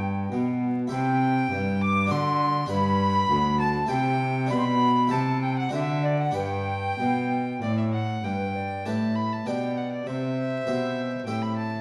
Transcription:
Already playing: G2 B3 G4 B4 G5
0.32 B2
0.88 E4 G4 C5
0.92 C3 G5
1.52 G2
1.81 D6
2.06 D4 F#4 A4
2.11 D3 C6
2.66 D4 G4 B4
2.70 G2 B5
3.30 D2
3.60 A5
3.86 C3 E4 G4 C5 G5
3.90 C3 G5
4.47 B2 D4 G4 D5 B5
4.51 B2 B5
4.58 C6
4.65 B5
5.07 C3 E4 G4 C5 A5
5.12 C3 A5
5.41 G5
5.58 F#5
5.69 D4 F#4 C5
5.73 D3 E5
6.03 D5
6.20 F#5
6.31 D4 G4 B4 G5
6.35 G2 G5
7.00 B2
7.62 A2 D5
7.78 E5
7.93 F#5
8.24 G2 B4 G5
8.56 D5
8.85 A2 D4 G4 B4 E5 A5
9.16 B5
9.32 A5
9.46 B2 D4 G4 D5 G5
9.77 F#5
9.92 D5
10.07 C3 C5 E5
10.67 B2 C4 G4 E5
11.26 A2 C4 G4 E5 G5
11.42 B5
11.57 A5

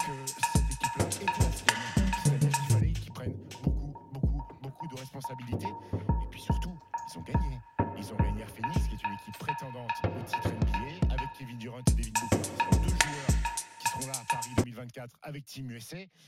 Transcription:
0.27 cabasa
0.43 open hi-hat, cabasa, low woodblock
0.55 kick, open hi-hat, cabasa
0.71 open hi-hat
0.84 cabasa, low woodblock
1.00 open hi-hat, frame drum, cabasa
1.12 open hi-hat, cabasa
1.28 low woodblock
1.40 kick, frame drum, cabasa
1.56 open hi-hat, cabasa
1.69 finger snap, open hi-hat, cabasa, low woodblock
1.97 kick, high tom, cabasa
2.13 cabasa, low woodblock
2.25 open hi-hat, mid tom, cabasa
2.41 open hi-hat, mid tom
2.54 cabasa, low woodblock
2.70 mid tom, open hi-hat, cabasa
2.82 kick
3.10 low woodblock
3.26 frame drum
3.55 low woodblock
3.67 kick, frame drum
3.95 low woodblock
4.23 kick
4.39 low woodblock
4.80 low woodblock
5.24 low woodblock
5.52 frame drum
5.65 low woodblock
5.93 frame drum
6.09 kick, low woodblock
6.50 kick, low woodblock
6.94 low woodblock
7.34 kick, low woodblock
7.79 frame drum, low woodblock
8.19 kick, frame drum, low woodblock
8.64 low woodblock
8.76 kick
9.04 low woodblock
9.49 low woodblock
9.89 low woodblock
10.04 frame drum
10.33 low woodblock
10.45 frame drum
10.62 kick
10.74 low woodblock
11.02 kick
11.18 low woodblock
11.87 kick, open hi-hat, cabasa
12.03 open hi-hat
12.15 cabasa, low woodblock
12.32 frame drum, cabasa
12.44 open hi-hat, cabasa
12.60 low woodblock
12.72 kick, frame drum, cabasa
12.88 kick, open hi-hat, cabasa
13.01 finger snap, open hi-hat, cabasa, low woodblock
13.29 kick, cabasa
13.45 cabasa, low woodblock
13.57 open hi-hat, cabasa
13.86 cabasa, low woodblock
14.02 open hi-hat, cabasa
14.14 open hi-hat, cabasa
14.30 open hi-hat, low woodblock
14.42 cabasa
14.58 frame drum, cabasa

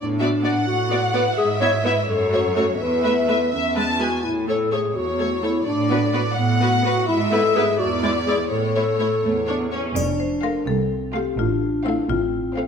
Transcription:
Already playing: A2 D4
0.19 B3 F#4 D5 E5
0.43 B3 F#4 D5 F#5
0.68 A2 F#4
0.90 B3 F#4 D5
1.13 B3 F#4 B4 D5
1.38 G#2 G#4 E5
1.60 B3 E4 C#5 E5
1.84 B3 E4 B4 E5
2.08 F#2 A4 C#5
2.31 A3 F#4 C#5
2.56 A3 F#4 A4 C#5
2.79 E2 B4 E5
3.03 A3 B4 E5
3.27 A3 B4 E5
3.52 E2 C#4 E5
3.75 G#3 B4 A5
3.99 G#3 F#4 B4 G#5
4.24 A2 E4
4.47 A3 A4 C#5
4.71 A3 G#4 A4 C#5
4.95 E2 F#4 C#5
5.19 A3 A4 C#5
5.42 A3 E4 A4 C#5
5.66 A2 D4 D5
5.90 B3 F#4 B4
6.13 B3 F#4 B4
6.37 A2 B3 F#5
6.61 B3 F#4 B4
6.84 B3 F#4 B4
7.08 G#2 E4 E5
7.31 B3 E4 A4 B4
7.55 B3 E4 G#4 B4
7.79 E2 F#4 D5
8.02 G#3 E4 D5
8.27 G#3 E4 G#4 D5
8.51 A2 A4 C#5
8.75 A3 E4 C#5
9.00 A3 E4 C#5
9.24 E2 A3
9.47 D4 C#5
9.71 C#4 C#5
9.95 F1 F2 D4 D5, triangle
10.20 C5
10.43 A3 F4 A#4 F5
10.67 C2 C4 A4
11.15 A3 F4 G4 F5
11.38 A1 A2 D4 F4
11.85 A3 C4 E4 F5
12.09 A1 A2 C4 F4
12.56 A3 C4 F5

